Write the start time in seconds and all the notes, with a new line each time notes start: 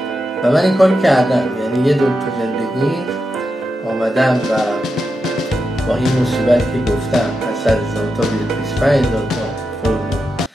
Already playing: A2 A3 C4 E4 A4 B4 D5
0.09 A3 C4 E4 C5
0.36 A3 C4 E4 B4
0.63 A3 C4 E4 B4
0.90 A3 C4 E4 B4
1.17 G2 G3 B3 D4 B4
1.44 G3 B3 D4 B4
1.72 G3 B3 D4 B4
1.99 G3 B3 D4 G4
2.26 G3 B3 D4 B4
2.53 G3 B3 D4 B4
2.80 G3 B3 D4 B4
3.07 G3 B3 D4 B4
3.34 A3 D4 F4 C5
3.61 A3 D4 F4 C5
3.89 A3 D4 F4 C5
4.16 A3 D4 F4 C5
4.42 A3 D4 F4 C5, snare
4.57 snare
4.69 A3 D4 F4 C5
4.83 snare
4.97 A3 D4 F4 C5, snare
5.23 A3 D4 F4 C5, snare
5.38 snare
5.51 A1 A2 A3 C4 E4 B4, kick, closed hi-hat
5.78 A3 C4 E4 D5, kick, closed hi-hat
5.93 A1
6.05 A1 A3 C4 E4 C5, snare, clap, closed hi-hat
6.32 A3 C4 E4 C5, closed hi-hat
6.59 A1 A3 C4 E4 B4, kick, closed hi-hat
6.86 A3 C4 E4 B4, kick, closed hi-hat
7.01 closed hi-hat
7.14 A3 C4 E4 D5, snare, clap, closed hi-hat
7.41 A3 C4 E4 B4, closed hi-hat
7.68 A1 A2 A3 C4 E4 B4, kick, closed hi-hat
7.95 A3 C4 E4 D5, closed hi-hat
8.22 A1 A3 C4 E4 B4, snare, clap, closed hi-hat
8.49 A3 C4 E4 B4, closed hi-hat
8.77 A1 A3 C4 E4 G4, kick, closed hi-hat
9.03 A3 C4 E4 B4, kick, closed hi-hat
9.17 closed hi-hat
9.30 E5 A5, snare, clap, closed hi-hat
9.44 D5 G5
9.58 F1, closed hi-hat
9.71 B4 E5
9.84 G1 G2 B3 D4 G4 D5, kick, closed hi-hat
10.12 B3 D4 G4 D5, kick, closed hi-hat
10.26 G1
10.38 G1 B3 D4 G4 F5, snare, clap, closed hi-hat